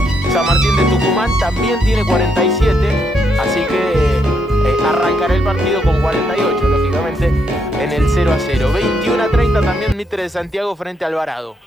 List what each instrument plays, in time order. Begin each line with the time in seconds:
Already playing: fingered electric bass F#1
0.07 violin B5, davul high
0.22 nylon-string guitar F#3 A#3 C#4 F#4, violin C#6, davul high
0.34 violin D6
0.46 fingered electric bass C#2, violin E6
0.51 davul low
0.62 violin D6
0.74 nylon-string guitar F#3 A#3, violin C#6
0.78 nylon-string guitar C#4 F#4, davul high
0.88 violin B5, davul high
0.99 nylon-string guitar F#3 A#3 C#4, violin A#5 B5, davul high
1.04 nylon-string guitar F#4
1.13 violin B5, davul high
1.24 fingered electric bass F#1, violin C#6, davul low
1.39 violin B5, davul high
1.56 nylon-string guitar F#3 A#3 C#4 F#4, violin C#6, davul high
1.68 violin A#5, davul high
1.81 fingered electric bass G#1, violin B5, davul low
1.95 violin C#6, davul high
2.08 nylon-string guitar G#3 C4 D#4 F#4, violin B5, davul high
2.20 violin A#5, davul high
2.36 nylon-string guitar G#3 C4 D#4 F#4, davul high
2.60 fingered electric bass C#2, violin F4, clarinet A4, davul low
2.89 nylon-string guitar F3 G#3 C#4 F4, violin B4, clarinet D5, davul high
3.15 fingered electric bass G#1, violin G#4, clarinet C#5, davul low
3.24 violin G#4, clarinet B4
3.29 violin A4, clarinet C#5
3.44 nylon-string guitar F3 G#3 C#4 F4, davul high
3.57 davul high
3.68 nylon-string guitar F3 G#3 C#4 F4, violin F#4, clarinet A4, davul high
3.82 davul high
3.93 fingered electric bass C#2, violin F4, clarinet A4, davul low
4.23 nylon-string guitar F3 G#3 C#4 F4, violin F4, clarinet G#4, davul high
4.48 fingered electric bass G#1, violin F4, clarinet G#4, davul low
4.79 nylon-string guitar F3 G#3 C#4 F4, davul high
4.91 davul high
5.03 nylon-string guitar F3 G#3 C#4 F4, davul high
5.17 davul high
5.27 fingered electric bass F#2, violin C#4, clarinet F#4, davul low
5.56 nylon-string guitar F#3 A3 C#4, violin G#4, clarinet B4, davul high
5.62 nylon-string guitar F#4
5.81 fingered electric bass C#2, violin F#4, clarinet A4, davul low
6.12 nylon-string guitar F#3 A3 C#4 F#4, davul high
6.25 davul high
6.35 nylon-string guitar F#3 A3 C#4, violin F4, clarinet G#4, davul high
6.40 nylon-string guitar F#4
6.51 davul high
6.60 fingered electric bass F#2, violin C#4, clarinet G#4, davul low
6.77 davul high
6.90 nylon-string guitar F#3, violin D4, clarinet F#4, davul high
6.95 nylon-string guitar A3 C#4 F#4
7.06 davul high
7.17 fingered electric bass C#2, violin C#4, clarinet F#4, davul low
7.34 davul high
7.48 nylon-string guitar F#3 A3 C#4 F#4, davul high
7.61 davul high
7.72 nylon-string guitar F#3 A3 C#4 F#4, davul high
7.97 fingered electric bass C#2, violin F4, clarinet G#4, davul low
8.27 nylon-string guitar F3 G#3 C#4 F4, violin A4, clarinet C#5, davul high
8.53 fingered electric bass G#1, violin G#4, clarinet B4, davul low
8.81 nylon-string guitar F3 G#3 C#4 F4, davul high
8.94 davul high
9.05 nylon-string guitar F3 G#3 C#4 F4, clarinet A4, davul high
9.10 violin F#4
9.20 davul high
9.32 fingered electric bass C#2, violin F4, clarinet G#4, davul low
9.61 nylon-string guitar F3 G#3 C#4 F4, clarinet C#5, davul high
9.65 violin A4
9.88 fingered electric bass G#1, davul low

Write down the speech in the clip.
San Martín de Tucumán también tiene 47. Así que eh, arrancará el partido con 48, lógicamente, en el 0 a 0. 21 a 30 también Mitre de Santiago frente a Alvarado.